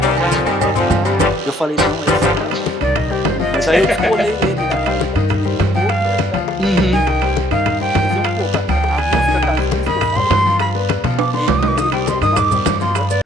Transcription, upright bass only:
0.00 0.40 C2 medium
0.46 0.87 G2 medium
0.90 1.17 G2 loud
1.19 1.30 G1 medium
1.78 1.89 G1 loud
2.07 2.18 G1 loud
2.22 2.33 G1 loud
2.81 3.22 C2 medium
3.25 3.93 G1 medium
3.98 4.39 D2 medium
4.42 5.10 C2 loud
5.15 5.57 G2 loud
5.59 6.28 G2 loud
6.33 6.75 D2 medium
6.78 7.46 C2 medium
7.51 7.92 G2 medium
7.95 8.63 G2 loud
8.68 9.10 D2 medium
9.12 9.81 C2 medium
9.86 10.27 G2 medium
10.30 10.98 G2 loud
11.04 11.45 B2 medium
11.48 12.16 C2 medium
12.21 12.63 G2 medium
12.65 13.22 G2 loud

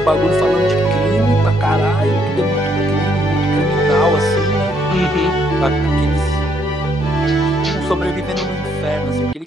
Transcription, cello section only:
0.08 0.83 F#4 medium
0.85 1.23 E4 medium
1.99 2.34 C#4 medium
2.37 3.57 D4 medium
3.57 4.35 A4 medium
4.35 4.73 G4 medium
4.72 5.47 F#4 medium
5.49 5.87 E4 medium
5.86 6.63 D4 medium
7.03 7.77 E4 medium
7.81 8.21 D4 medium
8.22 9.06 C#4 medium
9.06 9.33 B3 medium

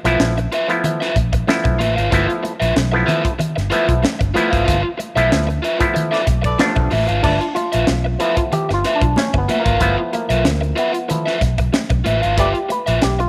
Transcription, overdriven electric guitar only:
0.05 0.19 F4 medium
0.05 0.18 B4 medium
0.05 0.18 E5 medium
0.38 muted overdriven electric guitar stroke soft
0.52 0.70 F4 medium
0.52 0.69 B4 medium
0.52 0.68 E5 loud
0.69 muted overdriven electric guitar stroke soft
0.84 muted overdriven electric guitar stroke soft
1.00 1.15 F4 medium
1.00 1.15 B4 medium
1.00 1.16 E5 medium
1.16 muted overdriven electric guitar stroke soft
1.33 muted overdriven electric guitar stroke soft
1.48 muted overdriven electric guitar stroke soft
1.64 muted overdriven electric guitar stroke soft
1.79 1.94 F4 medium
1.79 1.95 B4 medium
1.79 1.95 E5 medium
1.96 2.10 F4 medium
1.96 2.10 B4 medium
1.96 2.09 F5 medium
2.11 2.30 F4 medium
2.11 2.27 B4 medium
2.11 2.26 E5 loud
2.27 muted overdriven electric guitar stroke soft
2.43 muted overdriven electric guitar stroke soft
2.60 2.74 F4 soft
2.60 2.73 B4 medium
2.60 2.73 E5 medium
2.92 muted overdriven electric guitar stroke medium
3.06 3.25 F4 medium
3.06 3.24 B4 loud
3.06 3.23 E5 medium
3.24 muted overdriven electric guitar stroke soft
3.39 muted overdriven electric guitar stroke soft
3.56 muted overdriven electric guitar stroke medium
3.70 3.89 F4 medium
3.70 3.88 B4 medium
3.70 3.87 E5 medium
3.88 muted overdriven electric guitar stroke soft
4.03 muted overdriven electric guitar stroke soft
4.19 muted overdriven electric guitar stroke soft
4.34 4.50 F4 medium
4.34 4.50 B4 medium
4.34 4.50 E5 medium
4.50 4.64 F4 medium
4.50 4.65 B4 soft
4.50 4.65 F5 medium
4.65 4.85 F4 medium
4.65 4.83 B4 medium
4.65 4.83 F5 medium
4.83 muted overdriven electric guitar stroke medium
4.98 muted overdriven electric guitar stroke soft
5.16 5.30 F4 soft
5.16 5.30 B4 medium
5.16 5.29 E5 medium
5.47 muted overdriven electric guitar stroke medium
5.62 5.82 F4 medium
5.62 5.80 B4 medium
5.62 5.78 E5 medium
5.79 muted overdriven electric guitar stroke soft
5.94 muted overdriven electric guitar stroke soft
6.11 6.25 F4 medium
6.11 6.25 B4 medium
6.11 6.26 E5 medium
6.26 muted overdriven electric guitar stroke soft
6.42 muted overdriven electric guitar stroke soft
6.59 muted overdriven electric guitar stroke soft
6.76 muted overdriven electric guitar stroke soft
6.91 7.06 F4 medium
6.91 7.07 B4 medium
6.91 7.07 E5 medium
7.08 7.21 F4 medium
7.08 7.22 B4 medium
7.08 7.21 F5 medium
7.22 7.42 F4 medium
7.22 7.41 B4 medium
7.22 7.39 E5 medium
7.40 muted overdriven electric guitar stroke soft
7.55 muted overdriven electric guitar stroke soft
7.72 7.87 F4 medium
7.72 7.87 B4 medium
7.72 7.86 E5 medium
8.05 muted overdriven electric guitar stroke medium
8.20 8.39 F4 medium
8.20 8.37 B4 loud
8.20 8.36 E5 loud
8.37 muted overdriven electric guitar stroke soft
8.52 muted overdriven electric guitar stroke soft
8.69 muted overdriven electric guitar stroke soft
8.85 9.03 F4 medium
8.85 9.02 B4 medium
8.85 9.01 E5 medium
9.02 muted overdriven electric guitar stroke soft
9.17 muted overdriven electric guitar stroke soft
9.34 muted overdriven electric guitar stroke medium
9.49 9.63 F4 medium
9.49 9.64 B4 medium
9.49 9.63 E5 medium
9.64 9.79 F4 soft
9.64 9.79 B4 medium
9.64 9.78 F5 medium
9.80 9.99 F4 medium
9.80 9.98 B4 medium
9.80 9.97 F5 medium
9.98 muted overdriven electric guitar stroke soft
10.13 muted overdriven electric guitar stroke soft
10.29 10.44 F4 soft
10.29 10.43 B4 medium
10.29 10.43 E5 medium
10.61 muted overdriven electric guitar stroke soft
10.76 10.95 F4 medium
10.76 10.93 B4 loud
10.76 10.92 E5 loud
10.93 muted overdriven electric guitar stroke medium
11.09 muted overdriven electric guitar stroke soft
11.26 11.39 F4 medium
11.26 11.41 B4 medium
11.26 11.41 E5 medium
11.41 muted overdriven electric guitar stroke soft
11.58 muted overdriven electric guitar stroke soft
11.73 muted overdriven electric guitar stroke soft
11.90 muted overdriven electric guitar stroke soft
12.04 12.20 F4 medium
12.04 12.21 B4 medium
12.04 12.21 E5 medium
12.22 12.36 F4 medium
12.22 12.36 B4 medium
12.22 12.35 F5 medium
12.37 12.56 F4 medium
12.37 12.54 B4 medium
12.37 12.52 E5 medium
12.53 muted overdriven electric guitar stroke soft
12.69 muted overdriven electric guitar stroke soft
12.86 13.01 F4 soft
12.86 13.00 B4 medium
12.86 13.00 E5 medium
13.19 muted overdriven electric guitar stroke soft

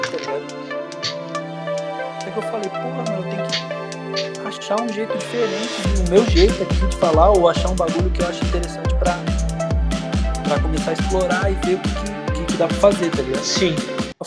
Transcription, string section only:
0.00 1.39 D4 medium
0.00 1.39 C5 medium
0.00 0.71 F5 medium
0.71 3.11 E4 medium
0.78 3.11 D5 medium
1.40 3.11 G5 medium
2.42 5.33 G4 medium
2.49 4.48 C5 medium
3.10 6.45 A5 medium
4.32 9.96 D5 medium
4.99 5.85 E4 medium
5.85 7.56 F4 medium
6.18 8.25 C6 medium
7.56 9.80 E4 medium
7.85 13.39 G5 medium
9.28 11.68 C4 medium
9.46 13.39 A4 medium
10.99 14.12 D4 medium
12.81 14.12 C5 medium
13.44 14.12 F5 medium

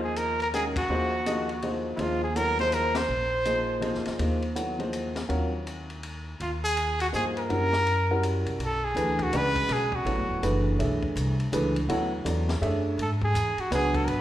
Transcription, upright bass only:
0.00 0.85 D#2 medium
0.88 1.95 D#2 medium
1.97 3.04 D#2 medium
3.08 3.90 A#1 medium
3.95 4.06 D#2 medium
4.07 4.18 D2 medium
4.19 5.25 D#2 medium
5.29 6.35 D#2 medium
6.40 7.09 D#2 medium
7.13 7.47 G2 medium
7.50 8.43 F#2 medium
8.46 8.58 C#2 medium
8.59 8.94 B1 medium
8.95 9.31 D2 medium
9.32 9.68 C#2 medium
9.68 10.04 B1 medium
10.05 10.19 A1 medium
10.17 10.29 F#1 medium
10.29 10.41 D1 medium
10.43 10.78 F#1 medium
10.79 11.01 B1 medium
11.02 muted upright bass stroke soft
11.16 11.51 C2 loud
11.52 11.88 C#2 medium
11.89 12.24 D2 medium
12.25 12.60 E2 medium
12.61 12.97 F#2 medium
12.98 13.34 G#2 medium
13.34 13.56 E2 medium
13.57 muted upright bass stroke soft
13.71 14.07 C#2 medium
14.07 14.20 G#1 medium

